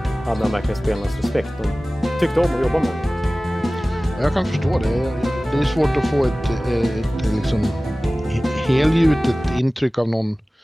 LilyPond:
<<
  \new Staff \with { instrumentName = "Trumpet" } { \time 4/4 \key c \major \tempo 4 = 150 g'4 r2. | r4 c''8 a'8 f'8 g'4 a'8~ | a'2. r4 | r4 c''8 a'8 a'8 g'4 g'8~ |
g'4 r2. | r4 c''8 a'4 g'4 g'8 | }
  \new Staff \with { instrumentName = "Steel-string acoustic guitar" } { \time 4/4 \key c \major r1 | r1 | r1 | <c e g c' e' b'>4 <g c' e' b'>8. <c e g c' e' b'>8. <c e g c' e' b'>4 <c e g c' e' b'>8 |
<c e g c' e' b'>4 <g c' e' b'>8. <c e g c' e' b'>8. <c e g c' e' b'>4 <c e g c' e' b'>8 | <d a c' f' a'>4 <a f' a'>8. <d a c' f' a'>8. <d a c' f' a'>4 <f a c' e' a'>8 | }
  \new Staff \with { instrumentName = "Clean electric guitar" } { \time 4/4 \key c \major <c g b e'>8 a16 b16 e'8 g8 a16 b16 e'8 g8 b8 | <d f'>8 c'8 f'8 a8 c'8 f'8 a8 f8 | <f e'>8 c'8 e'8 a8 c'8 e'8 a8 c'8 | <c e'>8 b8 e'8 g8 b8 e'8 g8 b8 |
<c e'>8 b8 e'8 g8 a16 b16 e'8 g8 b8 | <d f'>8 c'8 f'8 a8 c'8 f'8 a8 f8 | }
  \new Staff \with { instrumentName = "Fingered electric bass" } { \clef bass \time 4/4 \key c \major c,8 c,8 c,8 b,,8. r16 c,8 d,8 c,8 | d,8 d,8 d,8 c,8. r16 d,8 e,8 f,8~ | f,8 f,8 f,8 f,8. r16 f,8 g,8 b,,8 | c,8 c,8 c,8 b,,8. r16 c,8 d,8 b,,8 |
c,8 c,8 c,8 b,,8. r16 c,8 d,8 c,8 | d,8 d,8 d,8 c,8. r16 d,8 e,8 f,8 | }
  \new DrumStaff \with { instrumentName = "Drums" } \drummode { \time 4/4 <hh bd>8 hh8 <hh sn>8 <hh bd>8 <hh bd>8 <hh bd>8 <hh sn>8 hh8 | <hh bd>8 hh8 <hh sn>8 hh8 <hh bd>8 <hh bd>8 <hh sn>8 <hh bd>8 | <hh bd>8 hh8 <hh sn>8 <hh bd>8 <hh bd>8 <hh bd>8 sn16 tommh16 toml16 tomfh16 | <hh bd>8 hh8 <hh sn>8 hh8 <hh bd>8 <hh bd>8 <hh sn>8 <hh bd>8 |
<hh bd>8 hh8 <hh sn>8 <hh bd>8 <hh bd>8 <hh bd>8 <hh sn>8 hh8 | <hh bd>8 hh8 <hh sn>8 hh8 <hh bd>8 <hh bd>8 <hh sn>8 <hh bd>8 | }
>>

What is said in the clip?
hade han verkligen spelarnas respekt. De tyckte om att jobba med honom. Liksom. Ja, jag kan förstå det. Det är svårt att få ett, ett liksom helgjutet intryck av någon